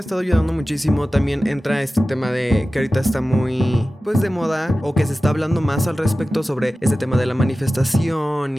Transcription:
0.06 taiko high
0.20 taiko high
0.32 taiko, taiko low-mid, taiko high
0.61 taiko high
0.75 taiko high
0.87 taiko, taiko low-mid, taiko high
1.01 taiko high
1.15 taiko, taiko low-mid, taiko high
1.42 taiko high
1.56 taiko high
1.70 taiko high
1.84 taiko high
1.97 taiko low-mid, taiko high
2.11 taiko high
2.24 taiko high
2.38 taiko high
2.51 taiko, taiko low-mid, taiko mid, taiko high
2.65 taiko high
2.78 taiko high
2.92 taiko low-mid, taiko mid, taiko high
3.06 taiko, taiko high
3.19 taiko high
3.33 taiko, taiko low-mid, taiko mid, taiko high
3.60 taiko low-mid, taiko mid, taiko high
3.73 taiko low-mid, taiko mid, taiko high
4.01 taiko high
4.14 taiko low-mid, taiko mid, taiko high
4.28 taiko high
4.41 taiko high
4.55 taiko high
4.69 taiko low-mid, taiko mid, taiko high
4.83 taiko high
4.96 taiko low-mid, taiko mid, taiko high
5.10 taiko high
5.23 taiko low-mid, taiko mid, taiko high
5.37 taiko high
5.51 taiko low-mid, taiko mid, taiko high
5.64 taiko low-mid, taiko mid, taiko high
5.77 taiko low-mid, taiko mid, taiko high
5.92 taiko high
6.05 taiko low-mid, taiko mid, taiko high
6.18 taiko high
6.32 taiko high
6.45 taiko high
6.59 taiko high
6.73 taiko high
6.86 taiko low-mid, taiko mid, taiko high
7.00 taiko high
7.13 taiko low-mid, taiko mid, taiko high
7.26 taiko high
7.39 taiko low-mid, taiko mid, taiko high
7.53 taiko high
7.67 taiko low-mid, taiko mid, taiko high
7.80 taiko low-mid, taiko mid, taiko high
7.94 taiko low-mid, taiko mid, taiko high
8.08 taiko high

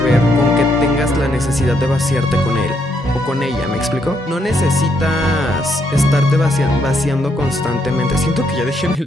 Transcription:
Already playing: G#2 D#3 C4 D#4 G#4 C5 D#5 G#5
0.00 D#4
0.09 A#1 A#2 D4 A#4 D5 F5
0.22 F3
0.34 A#3
0.46 F3
0.59 F4
0.71 A#4
0.83 F4
0.95 F5
1.08 C#2 C#3 C#4 B4 C#5 F5
1.21 G#3
1.33 B3 F5
1.46 F4 G#5
1.58 F#1 F#2 F#4 C#5 A#5
1.75 C#3
1.91 F#3
2.08 F#1 F#2 C#4 F#4 C#6
2.24 F#4
2.32 F#1 F#2 F#4
2.40 C#4
2.56 F#1 F#2 F#4 A#5
2.73 C#4
2.89 F#3
2.93 B5
3.04 B1 B2 F#4 B4 D5 B5
3.21 B3
3.37 F#3
3.52 B1 B2 D4 F#4 D5 F#5
3.70 F#4
3.77 B1 B2 F#4
3.86 D4
4.02 B1 B2 F#4 B4
4.18 D4
4.27 F#5
4.35 F#3
4.40 G#5
4.50 F#1 F#2 F#4 C#5 A#5
4.68 C#3
4.84 F#3
4.98 F#1 F#2 C#4 F#4 A#4 C#6
5.16 F#4
5.23 F#1 F#2 F#4
5.32 C#4
5.45 F#1 F#2 F#4 D#5 A#5
5.64 C#4
5.80 F#3
5.85 C#6
5.95 C#2 C#3 F4 C#5 D#5 C#6
6.12 C#4
6.28 F3
6.43 C#2 D#4 F4 A#4 G#5
6.61 G#4
6.67 C#2 F4
6.77 D#4
6.92 C#2 F4 G#4
7.09 D#4
7.25 F3
7.39 F#1 F#2 F#4 C#5 A#5
7.57 C#3
7.73 F#3
7.88 F#1 F#2 C#4 F#4 A#4 C#6
8.04 F#4
8.12 F#1 F#2 F#4
8.21 C#4
8.36 F#1 F#2 F#4 C#5 A#5
8.53 C#4
8.70 F#3
8.75 C#6
8.85 D2 D3 F#4 D5 D6

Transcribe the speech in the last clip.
ver con que tengas la necesidad de vaciarte con él o con ella, ¿me explico? No necesitas estarte vaciando constantemente. Siento que ya dije mil